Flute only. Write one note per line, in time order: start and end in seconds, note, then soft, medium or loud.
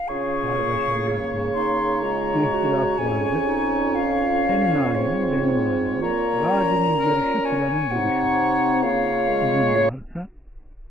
0.08 1.30 C#6 medium
1.54 2.02 C6 medium
2.02 3.00 A#5 medium
2.98 3.96 G#5 medium
3.95 4.97 F5 medium
4.95 5.72 C#5 medium
6.02 7.47 A#5 loud
7.45 7.92 G#5 medium
7.91 8.85 F#5 medium
8.83 9.77 F5 medium
9.76 9.89 C#5 medium